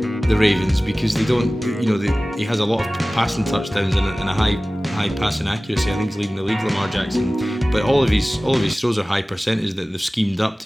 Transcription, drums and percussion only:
0.02 closed hi-hat
0.23 kick, closed hi-hat
0.49 closed hi-hat
0.69 kick, closed hi-hat
0.95 closed hi-hat
1.16 snare, closed hi-hat
1.41 closed hi-hat
1.62 closed hi-hat
1.87 closed hi-hat
2.08 kick, closed hi-hat
2.33 closed hi-hat
2.54 closed hi-hat
2.79 closed hi-hat
3.00 snare, closed hi-hat
3.25 closed hi-hat
3.46 closed hi-hat
3.72 closed hi-hat
3.92 kick, closed hi-hat
4.18 closed hi-hat
4.38 kick, closed hi-hat
4.64 closed hi-hat
4.85 snare, closed hi-hat
5.10 closed hi-hat
5.30 closed hi-hat
5.56 closed hi-hat
5.77 kick, closed hi-hat
6.02 closed hi-hat
6.23 closed hi-hat
6.48 closed hi-hat
6.69 snare, closed hi-hat
6.94 closed hi-hat
7.15 snare, closed hi-hat
7.40 closed hi-hat
7.61 kick, closed hi-hat
7.87 closed hi-hat
8.08 kick, closed hi-hat
8.33 closed hi-hat
8.54 snare, closed hi-hat

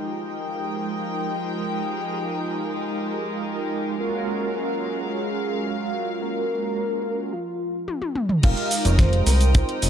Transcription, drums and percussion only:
7.88 high tom
8.02 high tom
8.15 mid tom
8.29 mid tom
8.43 kick, closed hi-hat, crash, shaker
8.57 closed hi-hat
8.71 open hi-hat, ride, shaker
8.85 closed hi-hat, shaker
8.99 kick, snare, closed hi-hat, shaker
9.13 closed hi-hat
9.27 open hi-hat, ride, shaker
9.41 closed hi-hat, shaker
9.55 kick, closed hi-hat, shaker
9.69 closed hi-hat
9.82 open hi-hat, ride, shaker

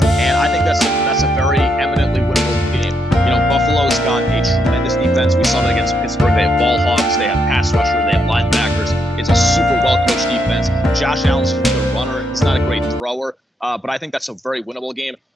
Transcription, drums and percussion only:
0.02 kick, floor tom, crash
0.61 floor tom
0.81 snare
1.38 floor tom
1.57 kick
1.96 kick
2.15 floor tom
2.36 snare
2.54 floor tom
3.12 kick, floor tom
3.70 floor tom
3.91 snare
4.48 floor tom
4.66 kick
5.24 floor tom
5.45 snare
5.63 floor tom
6.20 kick, floor tom
6.78 floor tom
6.98 snare
7.55 floor tom
7.74 kick
8.13 kick
8.32 floor tom
8.53 snare
8.71 floor tom
9.29 kick, floor tom
9.88 floor tom
10.08 snare
10.66 floor tom
10.85 kick
11.25 kick
11.44 floor tom
11.65 snare
12.42 kick, floor tom

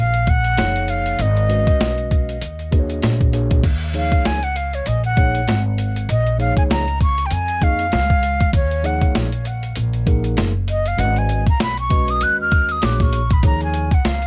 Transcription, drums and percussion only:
0.14 closed hi-hat
0.27 kick, closed hi-hat
0.44 closed hi-hat
0.57 snare, closed hi-hat
0.76 closed hi-hat
0.88 closed hi-hat
1.06 closed hi-hat
1.19 closed hi-hat
1.37 closed hi-hat
1.50 closed hi-hat
1.67 kick, closed hi-hat
1.81 snare, closed hi-hat
1.98 closed hi-hat
2.11 kick, closed hi-hat
2.29 closed hi-hat
2.41 closed hi-hat
2.59 closed hi-hat
2.72 kick, closed hi-hat
2.90 closed hi-hat
3.02 snare, closed hi-hat
3.21 kick, closed hi-hat
3.33 closed hi-hat
3.51 kick, closed hi-hat
3.64 kick, closed hi-hat, crash
3.81 closed hi-hat
3.94 closed hi-hat
4.12 kick, closed hi-hat
4.25 snare, closed hi-hat
4.43 closed hi-hat
4.56 closed hi-hat
4.74 closed hi-hat
4.86 closed hi-hat
5.04 closed hi-hat
5.17 kick, closed hi-hat
5.35 closed hi-hat
5.48 snare, closed hi-hat
5.78 closed hi-hat
5.96 closed hi-hat
6.09 closed hi-hat
6.26 closed hi-hat
6.40 closed hi-hat
6.57 kick, closed hi-hat
6.71 snare, closed hi-hat
6.88 closed hi-hat
7.01 kick, closed hi-hat
7.18 closed hi-hat
7.31 closed hi-hat
7.48 closed hi-hat
7.62 kick, closed hi-hat
7.79 closed hi-hat
7.92 snare, closed hi-hat
8.10 kick
8.23 closed hi-hat
8.40 kick, closed hi-hat
8.53 kick, closed hi-hat
8.71 closed hi-hat
8.84 closed hi-hat
9.01 kick, closed hi-hat
9.15 snare, closed hi-hat
9.32 closed hi-hat
9.45 closed hi-hat
9.63 closed hi-hat
9.76 closed hi-hat
9.94 closed hi-hat
10.07 kick, closed hi-hat
10.24 closed hi-hat
10.37 snare, closed hi-hat
10.68 closed hi-hat
10.85 closed hi-hat
10.98 closed hi-hat
11.16 closed hi-hat
11.29 closed hi-hat
11.46 kick, closed hi-hat
11.60 snare, closed hi-hat
11.77 closed hi-hat
11.90 kick, closed hi-hat
12.08 closed hi-hat
12.21 closed hi-hat
12.51 kick, closed hi-hat
12.69 closed hi-hat
12.82 snare, closed hi-hat
13.00 kick, snare, closed hi-hat
13.13 closed hi-hat
13.30 kick, closed hi-hat
13.43 kick, closed hi-hat
13.61 closed hi-hat
13.74 closed hi-hat
13.91 kick, closed hi-hat
14.05 snare, closed hi-hat
14.22 closed hi-hat

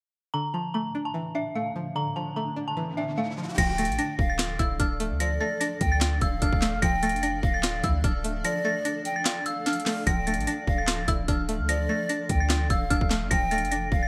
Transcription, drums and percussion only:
3.58 kick, closed hi-hat, crash
3.78 closed hi-hat
3.85 closed hi-hat
3.92 closed hi-hat
3.99 closed hi-hat
4.19 kick
4.39 snare, clap, closed hi-hat
4.59 kick, closed hi-hat
4.80 kick, closed hi-hat
5.00 closed hi-hat
5.20 closed hi-hat
5.61 closed hi-hat
5.81 kick, closed hi-hat
6.01 snare, clap, closed hi-hat
6.21 kick, closed hi-hat
6.42 kick, closed hi-hat
6.53 kick
6.62 snare, clap, closed hi-hat
6.82 kick, closed hi-hat
7.03 closed hi-hat
7.09 closed hi-hat
7.16 closed hi-hat
7.23 closed hi-hat
7.43 kick
7.63 snare, clap, closed hi-hat
7.84 kick, closed hi-hat
8.04 kick, closed hi-hat
8.24 closed hi-hat
8.45 closed hi-hat
8.85 closed hi-hat
9.05 closed hi-hat
9.25 snare, clap, closed hi-hat
9.46 closed hi-hat
9.66 snare, closed hi-hat
9.73 closed hi-hat
9.80 closed hi-hat
9.86 snare, clap, open hi-hat
10.07 kick, closed hi-hat
10.27 closed hi-hat
10.34 closed hi-hat
10.40 closed hi-hat
10.47 closed hi-hat
10.67 kick
10.87 snare, clap, closed hi-hat
11.08 kick, closed hi-hat
11.28 kick, closed hi-hat
11.49 closed hi-hat
11.69 closed hi-hat
12.09 closed hi-hat
12.29 kick, closed hi-hat
12.50 snare, clap, closed hi-hat
12.70 kick, closed hi-hat
12.90 kick, closed hi-hat
13.01 kick
13.10 snare, clap, closed hi-hat
13.31 kick, closed hi-hat
13.51 closed hi-hat
13.58 closed hi-hat
13.65 closed hi-hat
13.72 closed hi-hat
13.92 kick

